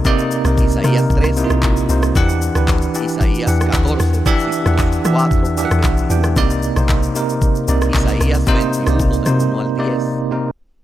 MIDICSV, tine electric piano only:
0, 0, Header, 1, 2, 480
1, 0, Start_track
1, 0, Tempo, 526316
1, 45, Time_signature, 4, 2, 24, 8
1, 9588, End_track
2, 0, Start_track
2, 0, Title_t, "Tine electric piano"
2, 0, Program_c, 0, 4
2, 0, Control_c, 0, 64, 127
2, 0, Note_on_c, 0, 48, 90
2, 0, Note_on_c, 0, 58, 78
2, 0, Note_on_c, 0, 60, 75
2, 0, Note_on_c, 0, 63, 84
2, 0, Note_on_c, 0, 69, 100
2, 0, Note_on_c, 0, 74, 97
2, 47, Note_off_c, 0, 48, 0
2, 47, Note_on_c, 0, 48, 113
2, 50, Note_off_c, 0, 58, 0
2, 50, Note_on_c, 0, 58, 104
2, 56, Note_off_c, 0, 63, 0
2, 56, Note_on_c, 0, 63, 105
2, 60, Note_off_c, 0, 74, 0
2, 60, Note_on_c, 0, 74, 127
2, 336, Note_off_c, 0, 48, 0
2, 337, Note_off_c, 0, 58, 0
2, 341, Note_off_c, 0, 63, 0
2, 342, Note_off_c, 0, 74, 0
2, 410, Note_on_c, 0, 48, 72
2, 414, Note_on_c, 0, 58, 71
2, 419, Note_on_c, 0, 63, 69
2, 422, Note_on_c, 0, 70, 82
2, 696, Note_off_c, 0, 48, 0
2, 698, Note_off_c, 0, 58, 0
2, 700, Note_off_c, 0, 63, 0
2, 702, Note_off_c, 0, 70, 0
2, 764, Note_on_c, 0, 48, 84
2, 768, Note_on_c, 0, 58, 74
2, 773, Note_on_c, 0, 63, 80
2, 777, Note_on_c, 0, 70, 93
2, 1152, Note_off_c, 0, 48, 0
2, 1154, Note_off_c, 0, 58, 0
2, 1157, Note_off_c, 0, 63, 0
2, 1159, Note_off_c, 0, 70, 0
2, 1245, Note_on_c, 0, 48, 88
2, 1248, Note_on_c, 0, 58, 78
2, 1254, Note_on_c, 0, 63, 84
2, 1258, Note_on_c, 0, 64, 80
2, 1312, Note_off_c, 0, 64, 0
2, 1315, Note_on_c, 0, 65, 100
2, 1633, Note_off_c, 0, 48, 0
2, 1634, Note_off_c, 0, 58, 0
2, 1637, Note_off_c, 0, 63, 0
2, 1668, Note_off_c, 0, 65, 0
2, 1725, Note_on_c, 0, 48, 83
2, 1730, Note_on_c, 0, 58, 75
2, 1735, Note_on_c, 0, 63, 76
2, 1740, Note_on_c, 0, 72, 89
2, 1919, Note_off_c, 0, 48, 0
2, 1921, Note_off_c, 0, 58, 0
2, 1924, Note_off_c, 0, 63, 0
2, 1926, Note_off_c, 0, 72, 0
2, 1966, Note_on_c, 0, 52, 111
2, 1970, Note_on_c, 0, 62, 99
2, 1975, Note_on_c, 0, 67, 104
2, 1978, Control_c, 0, 64, 0
2, 1979, Note_on_c, 0, 78, 122
2, 1982, Note_off_c, 0, 69, 0
2, 1986, Note_off_c, 0, 60, 0
2, 2133, Control_c, 0, 64, 127
2, 2255, Note_off_c, 0, 52, 0
2, 2258, Note_off_c, 0, 62, 0
2, 2260, Note_off_c, 0, 67, 0
2, 2262, Note_off_c, 0, 78, 0
2, 2330, Note_on_c, 0, 52, 73
2, 2335, Note_on_c, 0, 62, 69
2, 2339, Note_on_c, 0, 67, 67
2, 2344, Note_on_c, 0, 71, 87
2, 2616, Note_off_c, 0, 52, 0
2, 2618, Note_off_c, 0, 62, 0
2, 2621, Note_off_c, 0, 67, 0
2, 2623, Note_off_c, 0, 71, 0
2, 2685, Note_on_c, 0, 52, 86
2, 2689, Note_on_c, 0, 62, 77
2, 2695, Note_on_c, 0, 67, 76
2, 2699, Note_on_c, 0, 74, 91
2, 3073, Note_off_c, 0, 52, 0
2, 3075, Note_off_c, 0, 62, 0
2, 3078, Note_off_c, 0, 67, 0
2, 3080, Note_off_c, 0, 74, 0
2, 3163, Note_on_c, 0, 52, 88
2, 3168, Note_on_c, 0, 62, 79
2, 3172, Note_on_c, 0, 67, 81
2, 3177, Note_on_c, 0, 78, 95
2, 3744, Note_off_c, 0, 52, 0
2, 3746, Note_off_c, 0, 62, 0
2, 3748, Note_off_c, 0, 67, 0
2, 3751, Note_off_c, 0, 78, 0
2, 3884, Note_on_c, 0, 52, 117
2, 3888, Note_on_c, 0, 62, 106
2, 3892, Note_on_c, 0, 67, 104
2, 3898, Note_on_c, 0, 76, 127
2, 4174, Note_off_c, 0, 52, 0
2, 4176, Note_off_c, 0, 62, 0
2, 4179, Note_off_c, 0, 67, 0
2, 4181, Note_off_c, 0, 76, 0
2, 4247, Note_on_c, 0, 52, 75
2, 4252, Note_on_c, 0, 62, 70
2, 4256, Note_on_c, 0, 67, 66
2, 4261, Note_on_c, 0, 78, 85
2, 4535, Note_off_c, 0, 52, 0
2, 4537, Note_off_c, 0, 62, 0
2, 4539, Note_off_c, 0, 67, 0
2, 4542, Note_off_c, 0, 78, 0
2, 4601, Note_on_c, 0, 52, 85
2, 4606, Note_on_c, 0, 62, 76
2, 4610, Note_on_c, 0, 67, 76
2, 4614, Note_on_c, 0, 76, 98
2, 4991, Note_off_c, 0, 52, 0
2, 4993, Note_off_c, 0, 62, 0
2, 4995, Note_off_c, 0, 67, 0
2, 4997, Note_off_c, 0, 76, 0
2, 5081, Note_on_c, 0, 52, 85
2, 5085, Note_on_c, 0, 62, 82
2, 5089, Note_on_c, 0, 67, 80
2, 5095, Note_on_c, 0, 76, 77
2, 5150, Note_off_c, 0, 76, 0
2, 5153, Note_on_c, 0, 78, 98
2, 5471, Note_off_c, 0, 52, 0
2, 5473, Note_off_c, 0, 62, 0
2, 5475, Note_off_c, 0, 67, 0
2, 5507, Note_off_c, 0, 78, 0
2, 5562, Note_on_c, 0, 52, 79
2, 5567, Note_on_c, 0, 62, 79
2, 5571, Note_on_c, 0, 67, 75
2, 5576, Note_on_c, 0, 79, 92
2, 5757, Note_off_c, 0, 52, 0
2, 5760, Note_off_c, 0, 62, 0
2, 5762, Note_off_c, 0, 67, 0
2, 5764, Note_off_c, 0, 79, 0
2, 5804, Note_on_c, 0, 48, 110
2, 5808, Note_on_c, 0, 58, 98
2, 5812, Note_on_c, 0, 63, 103
2, 5816, Control_c, 0, 64, 0
2, 5817, Note_on_c, 0, 74, 123
2, 6002, Control_c, 0, 64, 127
2, 6094, Note_off_c, 0, 48, 0
2, 6097, Note_off_c, 0, 58, 0
2, 6098, Note_off_c, 0, 63, 0
2, 6101, Note_off_c, 0, 74, 0
2, 6169, Note_on_c, 0, 60, 75
2, 6174, Note_on_c, 0, 58, 66
2, 6178, Note_on_c, 0, 63, 70
2, 6182, Note_on_c, 0, 72, 85
2, 6455, Note_off_c, 0, 60, 0
2, 6458, Note_off_c, 0, 58, 0
2, 6460, Note_off_c, 0, 63, 0
2, 6462, Note_off_c, 0, 72, 0
2, 6523, Note_on_c, 0, 48, 90
2, 6529, Note_on_c, 0, 58, 80
2, 6532, Note_on_c, 0, 63, 80
2, 6537, Note_on_c, 0, 70, 95
2, 6912, Note_off_c, 0, 48, 0
2, 6915, Note_off_c, 0, 58, 0
2, 6916, Note_off_c, 0, 63, 0
2, 6919, Note_off_c, 0, 70, 0
2, 7004, Note_on_c, 0, 48, 91
2, 7009, Note_on_c, 0, 58, 83
2, 7013, Note_on_c, 0, 63, 80
2, 7017, Note_on_c, 0, 74, 97
2, 7584, Note_off_c, 0, 48, 0
2, 7587, Note_off_c, 0, 58, 0
2, 7589, Note_off_c, 0, 63, 0
2, 7591, Note_off_c, 0, 74, 0
2, 7724, Note_on_c, 0, 48, 114
2, 7727, Note_on_c, 0, 58, 102
2, 7732, Note_on_c, 0, 63, 104
2, 7737, Note_on_c, 0, 72, 118
2, 8014, Note_off_c, 0, 48, 0
2, 8016, Note_off_c, 0, 58, 0
2, 8018, Note_off_c, 0, 63, 0
2, 8021, Note_off_c, 0, 72, 0
2, 8088, Note_on_c, 0, 48, 77
2, 8093, Note_on_c, 0, 58, 70
2, 8097, Note_on_c, 0, 63, 73
2, 8103, Note_on_c, 0, 74, 80
2, 8375, Note_off_c, 0, 48, 0
2, 8378, Note_off_c, 0, 58, 0
2, 8379, Note_off_c, 0, 63, 0
2, 8382, Note_off_c, 0, 74, 0
2, 8443, Note_on_c, 0, 48, 84
2, 8447, Note_on_c, 0, 58, 80
2, 8451, Note_on_c, 0, 63, 77
2, 8457, Note_on_c, 0, 72, 91
2, 8832, Note_off_c, 0, 48, 0
2, 8834, Note_off_c, 0, 58, 0
2, 8836, Note_off_c, 0, 63, 0
2, 8839, Note_off_c, 0, 72, 0
2, 8922, Note_on_c, 0, 48, 89
2, 8925, Note_on_c, 0, 58, 79
2, 8930, Note_on_c, 0, 63, 79
2, 8935, Note_on_c, 0, 74, 93
2, 9311, Note_off_c, 0, 48, 0
2, 9313, Note_off_c, 0, 58, 0
2, 9316, Note_off_c, 0, 63, 0
2, 9318, Note_off_c, 0, 74, 0
2, 9402, Note_on_c, 0, 48, 82
2, 9407, Note_on_c, 0, 58, 74
2, 9411, Note_on_c, 0, 63, 71
2, 9416, Note_on_c, 0, 70, 89
2, 9588, Note_off_c, 0, 48, 0
2, 9588, Note_off_c, 0, 58, 0
2, 9588, Note_off_c, 0, 63, 0
2, 9588, Note_off_c, 0, 70, 0
2, 9588, End_track
0, 0, End_of_file